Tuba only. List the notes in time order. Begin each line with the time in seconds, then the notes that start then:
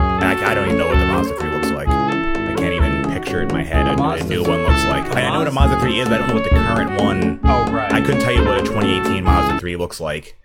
0.00 F#2
0.47 C#2
0.93 F#2
1.41 D#2
1.88 C#2
2.35 G#1
2.82 C#2
3.28 G#1
3.74 C#2
4.21 G#1
4.67 C#2
5.14 G#1
5.61 F#1
6.07 C#2
6.53 F#1
6.99 C#2
7.45 F#1
7.91 C#2
8.37 F#1
8.59 G#1
8.82 A1
9.05 C2
9.28 C#2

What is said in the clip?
I, I don't even know what the Mazda 3 looks like. I can't even picture it in my head. I know what a new one looks like. I know what a Mazda- Mazda 3 is, but I don't know what the current one. Oh right. I couldn't tell you what a 2018 Mazda 3 looks like.